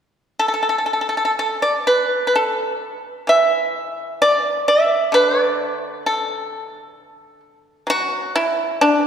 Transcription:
0.39 0.46 A4 medium
0.48 0.53 A4 soft
0.54 0.60 A4 medium
0.63 0.68 A4 soft
0.69 0.76 A4 soft
0.78 0.84 A4 soft
0.86 0.92 A4 soft
0.93 0.99 A4 soft
1.01 1.07 A4 soft
1.09 1.15 A4 soft
1.17 1.23 A4 medium
1.25 1.31 A4 soft
1.39 1.61 A4 medium
1.62 1.85 D5 medium
1.87 2.25 B4 medium
2.27 2.34 B4 medium
2.35 3.27 A4 medium
3.27 6.05 E3 medium
3.27 4.19 E5 medium
4.22 4.65 D5 medium
4.68 5.11 E5 medium
5.12 7.88 D3 medium
5.12 5.42 B4 medium
5.42 6.02 D5 medium
6.06 7.40 A4 medium
7.87 9.07 F#3 medium
7.87 8.32 F#4 loud
8.36 8.78 E4 loud
8.81 9.07 D4 medium

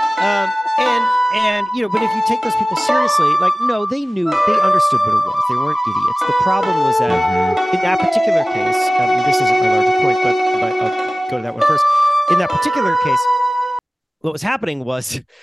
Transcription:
0.00 0.10 A4 medium
0.00 0.61 A5 medium
0.17 0.74 B4 medium
0.66 0.89 A5 medium
0.78 0.85 D5 soft
0.86 1.67 B4 medium
0.86 1.72 B5 medium
1.89 2.01 B5 medium
1.97 2.40 A4 medium
1.97 2.43 A5 medium
2.43 2.75 A4 medium
2.43 2.65 A5 medium
2.67 2.74 A5 medium
2.73 2.80 B5 medium
2.77 2.88 A4 medium
2.77 2.91 A5 medium
2.89 3.80 D5 medium
2.89 3.85 D6 medium
4.25 4.33 E5 medium
4.25 4.34 E6 medium
4.32 4.60 B4 medium
4.32 5.25 D5 medium
4.32 5.28 D6 medium
4.60 5.21 D5 medium
5.27 5.36 B5 medium
5.34 5.44 D6 medium
5.43 5.53 B5 medium
5.52 5.62 D6 medium
5.61 5.68 B5 medium
5.67 5.77 D6 medium
5.76 5.86 B5 medium
5.85 5.97 D6 medium
5.95 6.01 B5 medium
6.00 6.09 D6 medium
6.08 6.18 B5 medium
6.16 6.26 D6 medium
6.21 6.60 B4 medium
6.21 6.64 B4 medium
6.21 6.58 B5 medium
6.58 7.56 A4 medium
6.58 6.66 B5 medium
6.63 7.06 A4 medium
6.63 7.09 A5 medium
7.09 7.52 F#4 medium
7.09 7.52 F#5 medium
7.55 7.99 F#4 medium
7.55 7.84 F#4 medium
7.55 8.00 F#5 medium
7.84 7.98 E4 medium
7.98 8.44 E4 medium
7.98 8.42 E4 medium
7.98 8.42 E5 medium
8.40 8.47 A5 medium
8.45 11.29 F#4 medium
8.45 8.53 F#4 medium
8.45 11.33 F#5 medium
8.54 8.59 F#4 soft
8.61 8.65 F#4 soft
8.66 8.73 F#4 soft
8.74 8.80 F#4 medium
8.81 8.85 F#4 soft
8.87 8.94 F#4 medium
8.95 9.01 F#4 soft
9.03 9.08 F#4 soft
9.09 9.17 F#4 soft
9.18 9.23 F#4 medium
9.24 9.31 F#4 soft
9.32 9.40 F#4 soft
9.41 9.48 F#4 soft
9.49 9.53 F#4 soft
9.54 9.62 F#4 soft
9.63 9.69 F#4 soft
9.71 9.76 F#4 soft
9.78 9.85 F#4 soft
9.87 9.93 F#4 soft
9.94 10.00 F#4 soft
10.02 10.08 F#4 soft
10.09 10.14 F#4 soft
10.16 10.21 F#4 soft
10.22 10.29 F#4 soft
10.30 10.38 F#4 soft
10.39 10.45 F#4 soft
10.46 10.53 F#4 soft
10.54 10.61 F#4 medium
10.62 10.69 F#4 soft
10.71 10.77 F#4 medium
10.79 10.85 F#4 soft
10.86 10.91 F#4 medium
10.92 10.98 F#4 soft
10.99 11.05 F#4 medium
11.08 11.14 F#4 medium
11.58 12.44 D5 medium
11.58 12.22 D5 medium
11.58 12.44 D6 medium
12.28 12.47 D5 medium
12.44 12.49 D5 medium
12.48 12.74 A4 medium
12.48 13.35 B4 loud
12.48 13.79 B5 loud
12.74 12.88 A#4 medium
12.88 13.78 B4 medium
13.37 13.79 B4 medium

